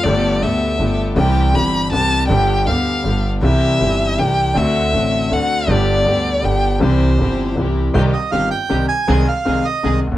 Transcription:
<<
  \new Staff \with { instrumentName = "Violin" } { \time 3/4 \key c \major \tempo 4 = 160 d''4 e''4. r8 | g''4 b''4 a''4 | g''4 f''4. r8 | e''2 g''4 |
e''2 fis''4 | d''2 g''4 | c''2 r4 | \key c \minor r2. |
r2. | }
  \new Staff \with { instrumentName = "Bandoneon" } { \time 3/4 \key c \major r2. | r2. | r2. | r2. |
r2. | r2. | r2. | \key c \minor c''8 ees''8 f''8 g''4 aes''8~ |
aes''8 f''4 ees''4 r8 | }
  \new Staff \with { instrumentName = "String section" } { \time 3/4 \key c \major <b g' a'>4 <b g' a'>4 <b g' a'>4 | <c' e' g'>4 <c' e' g'>4 <c' e' g'>4 | <b d' g'>4 <b d' g'>4 <b d' g'>4 | <c' e' g'>4 <c' e' g'>4 <c' e' g'>4 |
<c' d' fis'>4 <c' d' fis'>4 <c' d' fis'>4 | <b d' g'>4 <b d' g'>4 <b d' g'>4 | <c' e' g'>4 <c' e' g'>4 <c' e' g'>4 | \key c \minor <c' ees' g'>8 r8 <c' ees' g'>8 r8 <c' ees' g'>8 r8 |
<c' ees' aes'>8 r8 <c' ees' aes'>8 r8 <c' ees' aes'>8 r8 | }
  \new Staff \with { instrumentName = "Grand piano" } { \clef bass \time 3/4 \key c \major <g,, g, d a b g'>4 <d, d a b g'>4 <g,, g, d a b g'>4 | <c, c e g c' g'>4 <g,, g, e g c' g'>4 <c, c e g c' g'>4 | <g,, g, d g b g'>4 <d, d g b g'>4 <g,, g, d g b g'>4 | <c, c e g c' g'>4 <g,, g, e g c' g'>4 <c, c e g c' g'>4 |
<d, d a c' fis'>4 <a,, a, d a c' fis'>4 <d, d a c' fis'>4 | <g,, g, d g b g'>4 <d, d g b g'>4 <g,, g, d g b g'>4 | <c, c e g c' g'>4 <g,, g, e g c' g'>4 <c, c e g c' g'>4 | \key c \minor <c, c ees g c' g'>8 r8 <g,, g, ees g c' g'>8 r8 <c, c ees g c' g'>8 r8 |
<c, c ees aes c' aes'>8 r8 <c, c ees aes c' aes'>8 r8 <c, c ees aes c' aes'>8 r32 d,32 ees,32 r32 | }
  \new Staff \with { instrumentName = "Upright bass" } { \clef bass \time 3/4 \key c \major g,,4 d,4 g,,4 | c,4 g,,4 c,4 | g,,4 d,4 g,,4 | c,4 g,,4 c,4 |
d,4 a,,4 d,4 | g,,4 d,4 g,,4 | c,4 g,,4 c,4 | \key c \minor c,16. r8 r32 g,,16. r8 r32 c,16. r8 r32 |
c,16. r8 r32 c,16. r8 r32 c,16. r16 d,32 ees,32 r32 | }
>>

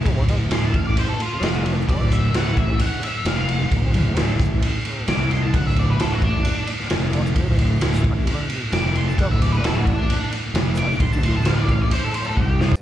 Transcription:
<<
  \new Staff \with { instrumentName = "Lead electric guitar" } { \time 4/4 \key a \dorian \tempo 4 = 132 << { r1 | r1 | r1 | r1 |
r1 | r1 | r2. g''4 | } \\ { r4 c'''16 a''16 f''16 d''16 c''16 a'16 f'4 r8 | d''8 e''8 fis''8 e''8 fis''8 e''8 f''4 | r2. d'''8 c'''16 a''16 | fis''16 e''16 d''16 b'16 a'16 fis'16 d'4 r4. |
r2. d'''8 c'''16 a''16 | fis''16 e''16 d''16 b'16 a'16 fis'16 d'4 r4 d'''8 | c'''16 a''16 c'''16 a''16 f''16 d''16 f''16 d''16 c''16 a'16 c''16 a'16 gis'16 g'16 a'8 | } >> }
  \new Staff \with { instrumentName = "Fingered electric bass" } { \clef bass \time 4/4 \key a \dorian d,,4 d,,8 a,,8 r4 f,,4 | d,,4 d,,8 a,,8 r4 f,,4 | d,,4 d,,8 a,,8 r4 c,4 | d,,4 d,,8 a,,8 r4 f,,4 |
d,,4 d,,8 a,,8 r4 f,,4 | d,,4 d,,8 a,,8 r4 f,,4 | d,,4 d,,8 a,,8 r4 c,4 | }
  \new DrumStaff \with { instrumentName = "Drums" } \drummode { \time 4/4 <bd cymr>8 cymr8 <cymr sn>8 <bd cymr>8 cymr8 cymr8 <cymr sn>8 cymr8 | <bd cymr>8 cymr8 <cymr sn>8 <bd cymr>8 cymr8 cymr8 <cymr sn>8 cymr8 | <bd cymr>8 cymr8 <cymr sn>8 <bd cymr>8 cymr8 cymr8 <cymr sn>8 cymr8 | <bd cymr>8 cymr8 <cymr sn>8 <bd cymr>8 cymr8 cymr16 sn16 <cymr sn>8 cymr8 |
<bd cymr>8 cymr8 <cymr sn>16 sn16 <bd cymr>8 cymr8 cymr8 <cymr sn>8 cymr8 | <bd cymr>8 cymr8 <cymr sn>8 <bd cymr>8 cymr8 cymr8 <cymr sn>8 cymr8 | <bd cymr>8 cymr8 <cymr sn>8 <bd cymr>8 cymr8 cymr8 bd8 sn16 tomfh16 | }
>>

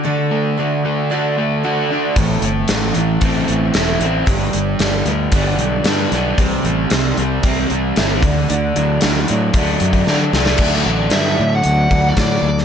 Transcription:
<<
  \new Staff \with { instrumentName = "Lead electric guitar" } { \time 4/4 \key d \mixolydian \tempo 4 = 114 r1 | r1 | r1 | r1 |
r1 | r4 e''8. fis''4 d''16 d''8. r16 | }
  \new Staff \with { instrumentName = "Steel-string acoustic guitar" } { \time 4/4 \key d \mixolydian <d a d' fis' a'>4 <a d' fis' a'>4 <d a d' fis' a'>4 <a d' fis' a'>8 <d' fis' a'>8 | <a, e a c' e' a'>4 <a c' e' a'>8 <a c' e' a'>8 <a, e a c' e' a'>4 <a c' e' a'>8 <a c' e' a'>8 | <g d' g' b'>4 <g d' g' b'>8 <d' g' b'>8 <g d' g' b'>4 <g d' g' b'>8 <d' g' b'>8 | <c e g c' g' c''>4 <g c' g' c''>4 <c e g c' g' c''>4 <g c' g' c''>8 <d' fis' d''>8 |
<d a d' fis' d''>4 <a d' fis' d''>8 <d' fis' d''>8 <d a d' fis' d''>4 <a d' fis' d''>8 <d' fis' d''>8 | <d a d' fis' d''>8 <d' fis' d''>8 <d a d' fis' d''>4 <a d' fis' d''>8 <d' fis' d''>8 <d a d' fis' d''>8 <d' fis' d''>8 | }
  \new Staff \with { instrumentName = "Overdriven electric guitar" } { \clef bass \time 4/4 \key d \mixolydian d8 a8 d8 a8 d'8 a8 fis'8 d'8 | a,8 a8 e8 a8 c'8 a8 e'8 c'8 | g,8 g8 d8 g8 b8 g8 d'8 b8 | c8 g8 c8 g8 c'8 g8 e'8 d8 |
d8 fis8 d8 fis8 a8 fis8 d'8 a8 | <d fis a d'>1 | }
  \new Staff \with { instrumentName = "Fingered electric bass" } { \clef bass \time 4/4 \key d \mixolydian r1 | a,,8 g,,8 a,,8 a,,8 a,,8 a,,8 e,,8 a,,8 | g,,8 g,,8 g,,8 d,8 g,,8 b,,8 g,8 b,,8 | c,8 a,,8 c,8 c,8 c,8 c,8 g,,8 d,8 |
d,8 d,8 d,8 a,8 d,8 fis,8 d8 c,8 | d,8 a,,8 g,8 a,8 d,8 d,8 a,8 d,8 | }
  \new DrumStaff \with { instrumentName = "Drums" } \drummode { \time 4/4 r4 r4 r4 r4 | <hh bd>8 hh8 <hh sn>8 hh8 <hh bd>8 hh8 <hh sn>8 hh8 | <hh bd>8 hh8 <hh sn>8 hh8 <hh bd>8 hh8 <hh sn>8 <hh sn>8 | <hh bd>8 hh8 <hh sn>8 hh8 <hh bd>8 hh8 <hh sn>8 <hh bd>8 |
hh8 hh8 <hh sn>8 hh8 <hh bd>8 hh16 bd16 sn8 sn16 sn16 | <cymc bd>4 <hh sn>4 hh8 bd8 <hh bd sn>8. sn16 | }
>>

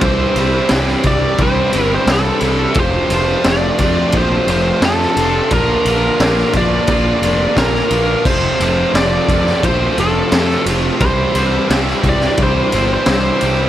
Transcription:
<<
  \new Staff \with { instrumentName = "Lead electric guitar" } { \time 4/4 \key c \mixolydian \tempo 4 = 88 c''4 r8 d''8 c''8. c''16 a'4 | c''4 d''4 c''8 c''8 a'4 | bes'4. d''4. bes'4 | c''4 d''4 c''8 a'4 r8 |
c''4 r8 d''8 c''8. c''16 c''4 | }
  \new Staff \with { instrumentName = "String machine" } { \time 4/4 \key c \mixolydian <g d' e' c''>1 | <a c' f' c''>1 | \tuplet 3/2 { <b ees' fis'>8 <bes d' f' d''>4~ } <bes d' f' d''>2. | <a c' f' c''>1 |
<g d' e' c''>1 | }
  \new Staff \with { instrumentName = "Overdriven electric guitar" } { \clef bass \time 4/4 \key c \mixolydian <c e g c' e'>8 <c e g c' e'>8 <c e g c' e'>8 <c e g c' e'>8 <c e g c' e'>8 <c e g c' e'>8 <c e g c' e'>8 <c e g c' e'>8 | <f, c f a c' f'>8 <f, c f a c' f'>8 <f, c f a c' f'>8 <f, c f a c' f'>8 <f, c f a c' f'>8 <f, c f a c' f'>8 <f, c f a c' f'>8 <f, c f a c' f'>8 | <bes, d bes d' f'>8 <bes, d bes d' f'>8 <bes, d bes d' f'>8 <bes, d bes d' f'>8 <bes, d bes d' f'>8 <bes, d bes d' f'>8 <bes, d bes d' f'>8 <bes, d bes d' f'>8 | <f, c f a c' f'>8 <f, c f a c' f'>8 <f, c f a c' f'>8 <f, c f a c' f'>8 <f, c f a c' f'>8 <f, c f a c' f'>8 <f, c f a c' f'>8 <f, c f a c' f'>8 |
<c e g c' e'>8 <c e g c' e'>8 <c e g c' e'>8 <c e g c' e'>8 <c e g c' e'>8 <c e g c' e'>8 <c e g c' e'>8 <c e g c' e'>8 | }
  \new Staff \with { instrumentName = "Picked electric bass" } { \clef bass \time 4/4 \key c \mixolydian c,8 c,8 c,8 c,8 c,8 g,,8 c,8 c,8 | f,,8 f,,8 f,,8 f,8 bes,,8 f,,8 f,8 f,,8 | bes,,8 bes,,8 bes,,8 bes,,8 bes,,8 f,,8 bes,,8 bes,,8 | f,,8 f,,8 f,,8 f,8 bes,,8 f,,8 f,8 f,,8 |
c,8 c,8 c,8 c,8 c,8 g,,8 c,8 c,8 | }
  \new DrumStaff \with { instrumentName = "Drums" } \drummode { \time 4/4 <bd cymr>8 cymr8 <cymr sn>16 sn16 <bd cymr>8 <bd cymr>8 cymr8 <cymr sn>8 cymr8 | <bd cymr>8 cymr8 <cymr sn>8 <bd cymr>8 <bd cymr>8 cymr8 <cymr sn>16 sn16 cymr8 | <bd cymr>8 cymr8 <cymr sn>16 sn16 <bd cymr>8 <bd cymr>8 cymr8 <bd cymr sn>16 sn16 cymr8 | <cymc bd>8 cymr8 <cymr sn>8 <bd cymr>16 sn16 <bd cymr>8 cymr8 <cymr sn>16 sn16 cymr8 |
<bd cymr>8 cymr8 <cymr sn>16 sn16 <bd cymr>16 sn16 <bd cymr>8 cymr8 <cymr sn>8 cymr8 | }
>>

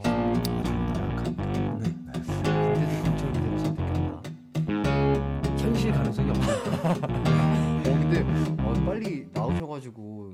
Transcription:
<<
  \new Staff \with { instrumentName = "Steel-string acoustic guitar" } { \clef bass \time 4/4 \key bes \dorian \tempo 4 = 100 <bes, f bes>8 <bes, f>8 <bes, f>8 <bes, f>8 <bes, f>8 <bes, f>8 <bes, f>8 <bes, f>8 | <aes, ees aes>8 <aes, ees>8 <aes, ees>8 <aes, ees>8 <aes, ees>8 <aes, ees>8 <aes, ees>8 <aes, ees>8 | <des aes des'>8 <des aes>8 <des aes>8 <des aes>8 <des aes>8 <des aes>8 <des aes>8 <des aes>8 | <ees g bes>8 <ees g>8 <ees g>8 <ees g>8 <ees g>8 <ees g>8 <ees g>8 <ees g>8 | }
  \new Staff \with { instrumentName = "Picked electric bass" } { \clef bass \time 4/4 \key bes \dorian bes,,4 bes,,8 g,,16 bes,,16 r16 g,,8 r4 g,,16 | aes,,4 aes,,8 f,,16 aes,,16 r16 f,,8 r4 aes,16 | des,4 des,8 c,16 des,16 r16 c,8 r4 bes,,16 | ees,4 ees,8 c,16 ees,16 r16 c,8 r4 f,16 | }
>>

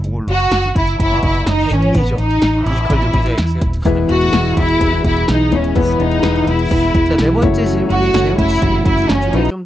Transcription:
<<
  \new Staff \with { instrumentName = "Grand piano" } { \time 4/4 \key e \major \tempo 4 = 126 r1 | r1 | <gis b e' b'>4 <gis b e' fis'>2 r8 <gis b e' cis''>8 | <gis b e' b'>4 <gis b e' b'>2 r8 <a e' fis' cis''>8~ |
<a e' fis' cis''>4 <a e' fis' cis''>2 r8 <a e' fis' b'>8 | }
  \new Staff \with { instrumentName = "Grand piano" } { \clef bass \time 4/4 \key e \major r1 | r1 | e4. r2 r8 | e4. r2 r8 |
r1 | }
  \new Staff \with { instrumentName = "Violin section" } { \time 4/4 \key e \major r8 fis'4 e'8 e'8 e'8 dis'8 cis'8 | b8 dis'4 e'2 r8 | r8 fis'4 e'4 e'8 dis'8 cis'8 | b8 dis'4 e'2 r8 |
r8 fis'4 e'4 e'8 cis'8 dis'8 | }
  \new Staff \with { instrumentName = "Steel-string acoustic guitar" } { \time 4/4 \key e \major r1 | r1 | <e b e' gis'>8 <b e' gis'>8 <e b e' gis'>8 <b e' gis'>8 <e b e' gis'>8 <b e' gis'>8 <e b e' gis'>8 <b e' gis'>8 | <e b e' gis'>8 <b e' gis'>8 <e b e' gis'>8 <b e' gis'>8 <e b e' gis'>8 <b e' gis'>8 <e b e' gis'>8 <e a cis' fis'>8 |
<fis, cis e a cis' fis'>8 <e a cis' fis'>8 <e a cis' fis'>8 <e a cis' fis'>8 <fis, cis e a cis' fis'>8 <e a cis' fis'>8 <e a cis' fis'>8 <e a cis' fis'>8 | }
  \new Staff \with { instrumentName = "Fingered electric bass" } { \clef bass \time 4/4 \key e \major fis,,8 fis,,8 fis,,8 fis,,8 fis,,8 fis,,8 fis,,8 gis,,8 | a,,8 a,,8 a,,8 a,,8 a,,8 a,,8 e,8 dis,,8 | e,,8 e,,8 e,,8 e,,8 e,,8 e,,8 b,,8 dis,,8 | e,,8 e,,8 e,,8 e,,8 e,,8 e,,8 b,,8 fis,,8~ |
fis,,8 fis,,8 fis,,8 fis,,8 fis,,8 fis,,8 fis,,8 ais,,8 | }
  \new DrumStaff \with { instrumentName = "Drums" } \drummode { \time 4/4 hh8 hh16 hh16 <hh sn>16 hh16 <hh bd>16 hh16 <hh bd>16 sn16 <hh bd>16 hh16 <hh sn>8 hh16 hh16 | <hh bd>16 hh16 hh16 hh16 <hh sn>8 hh16 hh16 <hh bd>16 <hh sn>16 <hh bd>16 hh16 <hh sn>16 hh16 <hh bd>16 hh16 | <hh bd>8 hh16 hh16 <hh sn>16 hh16 <hh bd>16 hh16 <hh bd>16 sn16 <hh bd>16 hh16 <hh sn>8 hh16 hh16 | <hh bd>8 hh16 hh16 <hh sn>16 hh16 hh16 hh16 <hh bd>16 sn16 <hh bd>16 hh16 <hh sn>8 <hh bd>16 hh16 |
hh8 hh16 hh16 <hh sn>16 hh16 <hh bd>16 hh16 <hh bd>16 sn16 <hh bd>16 hh16 <hh sn>8 hh16 hh16 | }
>>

